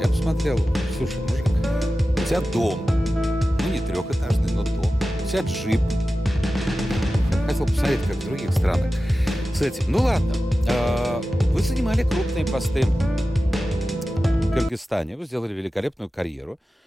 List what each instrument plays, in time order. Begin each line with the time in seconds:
Already playing: felt piano E3 G3 A3 E4 A4, ambient pad A3 E4 B4 C5
0.04 808-style bass A1, felt piano A4, kick, closed hi-hat
0.22 felt piano A3, closed hi-hat
0.40 closed hi-hat
0.57 kick, closed hi-hat
0.67 mid tom
0.75 808-style bass B1, snare, closed hi-hat
0.93 808-style bass E1, open hi-hat
1.03 mid tom
1.11 closed hi-hat
1.28 kick, closed hi-hat
1.46 808-style bass A1, felt piano A3, ambient pad E5, kick, closed hi-hat
1.64 felt piano A3, alto saxophone D4, closed hi-hat
1.82 felt piano E4, closed hi-hat
1.99 kick, closed hi-hat
2.17 felt piano A4, snare, closed hi-hat
2.35 felt piano G3, open hi-hat
2.45 open hi-hat
2.53 felt piano E3, closed hi-hat
2.62 mid tom
2.70 closed hi-hat
2.88 808-style bass A1, alto saxophone E4, felt piano A4, kick, closed hi-hat
3.06 felt piano A3, closed hi-hat
3.16 alto saxophone E4
3.24 closed hi-hat
3.41 kick, closed hi-hat
3.59 snare, closed hi-hat
3.77 open hi-hat
3.95 closed hi-hat
4.12 kick, closed hi-hat
4.30 808-style bass A1, felt piano A3, kick, closed hi-hat
4.48 felt piano A3, closed hi-hat
4.66 felt piano E4, closed hi-hat
4.83 kick, closed hi-hat
5.01 felt piano A4, snare, closed hi-hat
5.19 felt piano G3, open hi-hat
5.29 open hi-hat
5.37 felt piano E3, closed hi-hat
5.47 mid tom
5.54 closed hi-hat
5.72 808-style bass A1, felt piano A4, kick, closed hi-hat
5.90 felt piano A3, closed hi-hat
6.00 open hi-hat
6.08 closed hi-hat
6.26 kick, snare, closed hi-hat
6.36 mid tom
6.44 808-style bass B1, snare, closed hi-hat
6.55 snare
6.61 808-style bass E1, felt piano E4, open hi-hat
6.67 snare
6.79 felt piano A3, snare, closed hi-hat
6.91 snare
6.97 808-style bass A1, felt piano A2, kick, open hi-hat
7.02 snare
7.14 808-style bass A1, ambient pad A3 E4 B4 C5, felt piano A3, kick, closed hi-hat
7.24 mid tom
7.32 felt piano A3, alto saxophone D4, closed hi-hat, mid tom
7.50 felt piano E4, closed hi-hat
7.68 kick, closed hi-hat
7.78 alto saxophone D4
7.85 felt piano A4, snare, closed hi-hat
8.03 felt piano G3, mid tom, open hi-hat
8.13 open hi-hat
8.21 felt piano E3, closed hi-hat
8.39 closed hi-hat
8.48 mid tom
8.56 808-style bass A1, felt piano A4, kick, closed hi-hat
8.66 mid tom
8.74 felt piano A3, alto saxophone C4, closed hi-hat, mid tom
8.84 alto saxophone C4
8.92 closed hi-hat
9.10 kick, closed hi-hat
9.27 snare, closed hi-hat
9.45 open hi-hat
9.55 mid tom
9.63 closed hi-hat
9.81 kick, closed hi-hat
9.98 808-style bass A1, felt piano A3, kick, closed hi-hat
10.08 mid tom
10.16 felt piano A3, closed hi-hat, mid tom
10.34 felt piano E4, closed hi-hat
10.52 kick, closed hi-hat
10.69 felt piano A4, snare, closed hi-hat
10.87 felt piano G3, mid tom, open hi-hat
10.97 open hi-hat
11.05 felt piano E3, closed hi-hat
11.23 closed hi-hat
11.33 mid tom
11.40 808-style bass A1, felt piano A4, kick, closed hi-hat
11.51 mid tom
11.58 felt piano A3, closed hi-hat, mid tom
11.76 closed hi-hat
11.94 kick, closed hi-hat
12.11 808-style bass B1, snare, closed hi-hat
12.29 open hi-hat
12.39 mid tom
12.47 808-style bass A1, felt piano A3, closed hi-hat
12.65 kick, closed hi-hat
12.82 808-style bass A1, felt piano A3, ambient pad E5, kick, closed hi-hat
12.92 mid tom
13.00 felt piano A3, alto saxophone D4, closed hi-hat, mid tom
13.18 felt piano E4, closed hi-hat
13.36 kick, closed hi-hat
13.53 felt piano A4, snare, closed hi-hat
13.71 felt piano G3, mid tom, open hi-hat
13.81 open hi-hat
13.89 felt piano E3, closed hi-hat
14.07 closed hi-hat
14.17 mid tom
14.24 808-style bass A1, alto saxophone E4, felt piano A4, kick, closed hi-hat
14.34 mid tom
14.42 felt piano A3, closed hi-hat, mid tom
14.52 alto saxophone E4
14.60 closed hi-hat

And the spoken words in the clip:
Я посмотрел, слушай, мужик, у тебя дом, ну не трехэтажный, но дом, у тебя джип. Я бы хотел посмотреть, как в других странах с этим. Ну ладно, э, вы занимали крупные посты Кыргызстане, вы сделали великолепную карьеру,